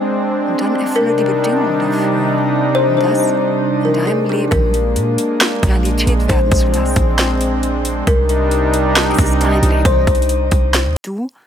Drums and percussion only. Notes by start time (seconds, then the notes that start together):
4.52 kick, closed hi-hat
4.74 closed hi-hat
4.96 closed hi-hat
5.18 closed hi-hat
5.41 snare, closed hi-hat
5.63 kick, closed hi-hat
5.85 closed hi-hat
6.07 closed hi-hat
6.30 kick, closed hi-hat
6.51 kick, closed hi-hat
6.74 closed hi-hat
6.96 kick, closed hi-hat
7.18 snare, closed hi-hat
7.41 closed hi-hat
7.63 closed hi-hat
7.85 closed hi-hat
8.07 kick, closed hi-hat
8.29 closed hi-hat
8.51 closed hi-hat
8.74 closed hi-hat
8.96 snare, closed hi-hat
9.18 kick, closed hi-hat
9.41 closed hi-hat
9.63 closed hi-hat
9.85 kick, closed hi-hat
10.07 kick, closed hi-hat
10.15 closed hi-hat
10.22 closed hi-hat
10.29 closed hi-hat
10.51 kick, closed hi-hat
10.74 snare, closed hi-hat